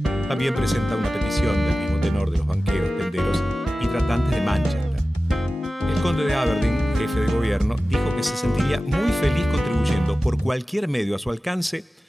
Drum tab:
RD |xx-xxx-xxx-xxx-x|xx-xxx-xxx-xxx-x|xx-xxx-xxx-xxx-x|xx-xxx-xxx-xxx-x|
HH |--p---p---p---p-|--p---p---p---p-|--p---p---p---p-|--p---p---p---p-|
SD |----o------oo---|----o------oo---|----o--o---oo---|----o--o---oo---|
BD |o-----ooo-o---o-|o-----ooo-o---o-|o-----ooo-o---o-|o-----ooo-o---o-|